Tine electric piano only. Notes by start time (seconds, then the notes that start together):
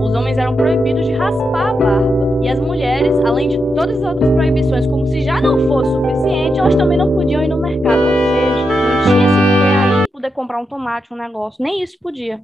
Already playing: A1 A2 C4 G4 A4 B4 E5 C6
0.58 C4 G4 A4 B4 E5
1.19 D5 B5
1.40 C5 A5
1.60 B4 G5
1.79 B1 B2 D4 F#4 G4 B4 E5
3.00 D4 F#4 G4 B4 D5
4.21 C2 C3 C4 D#4 G4 A4 D#5
5.42 C4 D#4 G4 A4 C5
5.83 C5 A5
6.04 B4 G5
6.24 G4 D#5
6.45 D#4 C5
6.64 D2 D3 C4 E4 F#4 A4 D5
6.71 G4
7.84 C4 E4 G4 A4 D5
9.05 G2 G3 B3 D4 B4 F#5